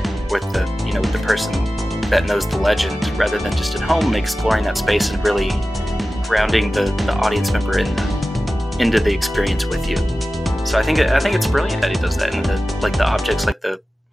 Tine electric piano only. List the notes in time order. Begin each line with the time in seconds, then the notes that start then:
0.54 A2 E3 A3 C4 E4
1.29 A2 E3 A3 C4 E4
2.53 F#3 A3 D4 F#4
3.27 F#3 A3 D4 F#4
4.51 G3 B3 E4 F#4
5.25 G3 B3 E4 F#4
6.49 G2 G3 B3 D4 G4
7.24 G2 G3 B3 D4 G4
7.98 G2 G3 B3 D4 G4
8.48 E3 B3 E4 G4 B4
9.22 E3 B3 E4 G4 B4
10.46 A2 C4 E4 G4 A4
11.20 A2 C4 E4 G4 A4
12.44 G2 G3 B3 D4 G4
13.19 G2 G3 B3 D4 G4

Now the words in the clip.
with the you know with the person that knows the legend rather than just at home exploring that space and really grounding the the audience member in the into the experience with you. So I think I think it's brilliant that he does that and the like the objects like the